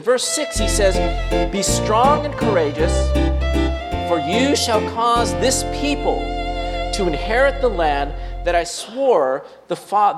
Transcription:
0.09 C5
0.23 E5
0.56 F1 F3 C4 E4 A4 E5
0.80 F5
0.94 F3 C4 E4 A4
1.18 E5
1.31 F3 C4 E4 A4 F5
1.54 D5
1.67 A#1 D3 F3 A#3 D4 A#4
2.04 A1 D3 F3 A#3 D4 A#4
2.31 C5
2.41 A#1 D3 F3 A#3 D4 A#4 D5
2.78 C2 C3 E3 D4 G4 D5
3.15 C3 E3 D4 G4
3.41 E5
3.54 C3 E3 D4 G4
3.80 F5
3.92 F2 F3 C4 D4 A4
4.32 F3 C4 D4 A4
4.73 F3 C4 D4 A4
5.15 F1 F3 C4 D4 A4 F5

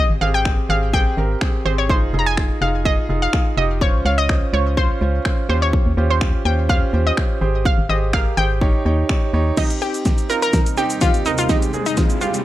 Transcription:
Already playing: C4 G4 G#4
0.10 G#1
0.21 G#1 C4 G4 G#4 F5
0.34 G5
0.45 C4 G4 G#4, finger snap, kick
0.69 G#1 C4 G4 G#4 F5
0.93 C4 G4 G#4 G5, kick
1.17 G#1 C4 G4 A#4
1.41 C4 G4 G#4, finger snap, kick
1.65 G#1 C4 G4 G#4 C5
1.78 C#5
1.89 D#4 F4 G#4 C5, kick
2.02 F1
2.13 F1 D#4 F4 G#4
2.19 A#5
2.26 G#5
2.37 D#4 F4 G#4, finger snap, kick
2.61 F1 D#4 F4 G#4 F5
2.85 D#4 F4 G#4 D#5, kick
3.09 F1 D#4 F4 G#4
3.22 F5
3.33 D#4 F4 G#4, finger snap, kick
3.57 F1 D#4 F4 G4 D#5
3.81 C#4 F4 C5 C#5, kick
3.94 C#2
4.05 C#2 C#4 F4 C#5 F5
4.18 D#5
4.29 C#4 F4 C5, finger snap, kick
4.53 C#2 C#4 F4 C5 C#5
4.77 C#4 F4 C5, kick
5.01 C#2 C#4 F4 C5
5.25 C#4 F4 C5, finger snap, kick
5.49 D#2 C#4 F4 G4 C5
5.62 C#5
5.73 kick
5.86 D#2
5.97 D#2 C#4 F4 G4 C5
6.10 C5
6.21 C#4 F4 G4 C5, finger snap, kick
6.45 D#2 C#4 F4 G4 C5 G5
6.69 C#4 F4 G4 C5 F5, kick
6.93 D#2 C#4 F4 G4 C5
7.07 D#5
7.17 C#4 F4 G4 C5, finger snap, kick
7.41 G#1 G4 G#4 C5
7.65 F5, kick
7.78 G#1
7.89 G#1 G4 G#4 C5 D#5
8.13 G4 G#4 A#4 F5, finger snap, kick
8.37 G#1 G4 G#4 C5 G5
8.61 D#4 G4 C#5, kick
8.85 D#2 D#4 G4 C#5
9.09 D#4 G4 C#5, finger snap, kick
9.33 D#2 D#4 G4 C#5
9.57 D#2 C3 G3 C4 D#4 G4, kick, snare, closed hi-hat, crash, riser, shaker
9.70 closed hi-hat, shaker
9.81 C4 D#4 G4, shaker
9.94 closed hi-hat, shaker
10.05 C4 D#4 G4, kick, snare, closed hi-hat, shaker
10.18 closed hi-hat, shaker
10.29 C4 D#4 F4 A#4, shaker
10.42 A#4, closed hi-hat, shaker
10.53 C4 D#4 A#4, kick, snare, closed hi-hat, shaker
10.66 closed hi-hat, shaker
10.77 C4 D#4 G4, shaker
10.90 closed hi-hat, shaker
11.01 C4 D#4 F4 G4, kick, snare, closed hi-hat, shaker
11.14 closed hi-hat, shaker
11.25 C4 D#4 A#4, shaker
11.38 F4, closed hi-hat, shaker
11.49 G#2 G#3 C4 D#4 G4, kick, snare, closed hi-hat, shaker
11.62 closed hi-hat, shaker
11.73 G#3 C4 G#4, shaker
11.86 D#4, closed hi-hat, shaker
11.97 G#3 C4 F4, kick, snare, closed hi-hat, shaker
12.10 closed hi-hat, shaker
12.21 G#3 C4 F4 G4, shaker
12.34 closed hi-hat, shaker

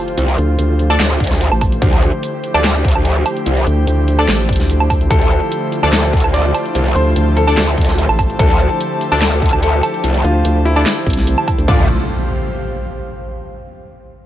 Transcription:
Already playing: D3 F3 A3 E4 F4 G4 C5, sub drop
0.08 closed hi-hat
0.17 C2, closed hi-hat
0.28 closed hi-hat
0.38 D2, closed hi-hat
0.59 D2, closed hi-hat
0.79 closed hi-hat
0.90 D4 A4 D5, low woodblock
1.00 D2, snare, clap, closed hi-hat
1.20 D2, kick, closed hi-hat
1.24 closed hi-hat
1.27 snare, closed hi-hat
1.41 closed hi-hat
1.52 A1, low woodblock
1.61 kick, open hi-hat, low woodblock
1.72 closed hi-hat
1.82 D2 G4, kick, closed hi-hat
1.93 closed hi-hat
2.02 closed hi-hat
2.23 closed hi-hat
2.44 closed hi-hat
2.54 D2 D4 A4 D5, low woodblock
2.64 snare, clap, closed hi-hat
2.85 kick, closed hi-hat
2.88 closed hi-hat
2.91 D2, closed hi-hat, low woodblock
3.05 closed hi-hat
3.26 open hi-hat, low woodblock
3.37 closed hi-hat
3.46 C2, closed hi-hat
3.57 closed hi-hat
3.67 D2, closed hi-hat
3.87 D2, closed hi-hat
4.08 closed hi-hat
4.19 D4 A4 D5, low woodblock
4.28 A1, snare, clap, closed hi-hat
4.49 kick, closed hi-hat
4.53 closed hi-hat
4.56 D2, closed hi-hat
4.60 snare
4.70 closed hi-hat
4.80 low woodblock
4.90 kick, open hi-hat, low woodblock
5.01 closed hi-hat
5.11 D2 F4 A4, kick, closed hi-hat
5.21 closed hi-hat
5.31 closed hi-hat
5.52 closed hi-hat
5.72 closed hi-hat
5.77 A5
5.83 D2 D4 A4 D5, low woodblock
5.93 A4, snare, clap, closed hi-hat
6.13 kick, closed hi-hat
6.17 closed hi-hat
6.20 D2, closed hi-hat, low woodblock
6.34 D5, closed hi-hat
6.54 open hi-hat, low woodblock
6.65 closed hi-hat
6.75 C2, closed hi-hat
6.86 closed hi-hat
6.95 D2 C5, closed hi-hat
7.16 D2, closed hi-hat
7.37 A4, closed hi-hat
7.47 D4 A4 D5, low woodblock
7.57 D2, snare, clap, closed hi-hat
7.78 D2, kick, closed hi-hat
7.81 closed hi-hat
7.85 closed hi-hat
7.89 snare
7.98 closed hi-hat
8.09 A1, low woodblock
8.19 kick, open hi-hat, low woodblock
8.30 closed hi-hat
8.39 D2 G4 A4, kick, closed hi-hat
8.50 closed hi-hat
8.60 closed hi-hat
8.81 closed hi-hat
9.01 closed hi-hat
9.12 D2 D4 A4 D5, low woodblock
9.21 A4, snare, clap, closed hi-hat
9.42 kick, closed hi-hat
9.46 closed hi-hat
9.49 D2, closed hi-hat, low woodblock
9.63 A4, closed hi-hat
9.83 open hi-hat, low woodblock
9.94 closed hi-hat
10.04 C2, closed hi-hat
10.15 closed hi-hat
10.24 D2 F4, closed hi-hat
10.45 D2, closed hi-hat
10.65 E4, closed hi-hat
10.76 D4 A4 D5, low woodblock
10.86 snare, clap, closed hi-hat
11.06 C2, kick, closed hi-hat
11.10 closed hi-hat
11.13 snare, closed hi-hat
11.27 closed hi-hat
11.38 low woodblock
11.48 kick, open hi-hat, low woodblock
11.58 D2, closed hi-hat
11.68 D2 D3 F3 A3 D4 E4 F4 G4 A4 D5, kick, crash, impact
11.75 C5
11.81 F5

